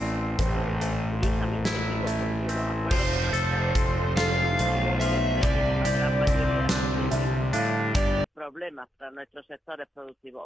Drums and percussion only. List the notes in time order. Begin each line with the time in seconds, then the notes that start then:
0.39 kick, closed hi-hat
0.81 closed hi-hat
1.23 kick, closed hi-hat
1.65 snare, closed hi-hat
2.07 closed hi-hat
2.49 closed hi-hat
2.91 kick, crash
3.34 closed hi-hat
3.75 kick, closed hi-hat
4.17 snare, closed hi-hat
4.59 closed hi-hat
5.01 closed hi-hat
5.43 kick, closed hi-hat
5.85 closed hi-hat
6.27 kick, closed hi-hat
6.69 snare, closed hi-hat
7.11 closed hi-hat
7.53 closed hi-hat
7.95 kick, closed hi-hat